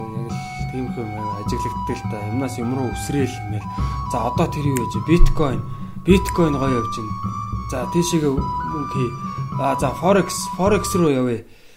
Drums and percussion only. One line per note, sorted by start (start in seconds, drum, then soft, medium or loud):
0.01 taiko high soft
0.15 taiko mid medium
0.15 taiko high soft
0.30 taiko mid medium
0.30 taiko high medium
0.30 high woodblock soft
0.59 taiko medium
0.59 taiko mid medium
0.59 taiko high soft
0.88 taiko high medium
0.88 high woodblock soft
1.18 taiko high medium
1.33 taiko high medium
1.46 taiko medium
1.46 taiko low-mid medium
1.46 taiko high medium
1.46 high woodblock medium
1.76 taiko low-mid medium
1.76 taiko high soft
1.91 taiko low-mid medium
1.91 taiko high soft
2.04 taiko low-mid medium
2.04 taiko high medium
2.04 high woodblock soft
2.34 taiko low-mid medium
2.48 taiko high soft
2.62 taiko low-mid medium
2.62 taiko high medium
2.62 high woodblock medium
2.91 taiko medium
2.91 taiko high soft
3.20 taiko low-mid medium
3.20 taiko high medium
3.20 high woodblock soft
3.49 taiko low-mid medium
3.49 taiko high soft
3.64 taiko high soft
3.78 taiko loud
3.78 taiko low-mid loud
3.78 taiko mid medium
3.78 taiko high medium
3.78 high woodblock medium
4.07 taiko high soft
4.21 taiko high soft
4.36 taiko medium
4.36 taiko low-mid medium
4.36 taiko mid medium
4.36 taiko high medium
4.36 high woodblock soft
4.64 taiko low-mid loud
4.64 taiko mid medium
4.64 taiko high soft
4.79 taiko high soft
4.94 taiko low-mid medium
4.94 taiko mid medium
4.94 taiko high medium
4.94 high woodblock medium
5.08 taiko low-mid medium
5.08 taiko mid medium
5.22 taiko low-mid medium
5.22 taiko mid medium
5.22 high woodblock soft
5.37 taiko high soft
5.51 taiko low-mid medium
5.51 taiko mid medium
5.51 taiko high medium
5.51 high woodblock soft
5.81 taiko high medium
5.96 taiko high soft
6.09 taiko loud
6.09 taiko low-mid loud
6.09 taiko high medium
6.09 high woodblock medium
6.39 taiko high medium
6.53 taiko high soft
6.66 taiko low-mid medium
6.66 taiko high medium
6.66 high woodblock soft
7.10 taiko low-mid medium
7.10 taiko high medium
7.23 taiko low-mid loud
7.23 taiko high medium
7.23 high woodblock medium
7.53 taiko medium
7.53 taiko low-mid loud
7.53 taiko high medium
7.80 taiko high medium
7.80 high woodblock soft
8.10 taiko high medium
8.24 taiko high medium
8.37 taiko loud
8.37 taiko mid loud
8.37 taiko high medium
8.37 high woodblock medium
8.81 taiko high medium
8.95 taiko mid loud
8.95 taiko high medium
8.95 high woodblock soft
9.24 taiko high medium
9.38 taiko mid medium
9.38 taiko high medium
9.52 taiko mid loud
9.52 taiko high medium
9.52 high woodblock medium
9.81 taiko medium
9.81 taiko mid loud
9.81 taiko high medium
10.09 taiko high medium
10.09 high woodblock soft
10.38 taiko high medium
10.53 taiko high medium
10.65 taiko loud
10.65 taiko low-mid medium
10.65 taiko high medium
10.65 high woodblock medium
10.94 taiko low-mid medium
10.94 taiko high medium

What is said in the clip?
яг л тиймэрхүү юм амар ажиглагддаг л та. Юмнаас юм руу өсрээл ингээл. За одоо тэр юу вэ? Биткойн. Биткойн гоё явж байна. За тийшээгээ мөнгө хий. А за Forex, Forex руу явъя.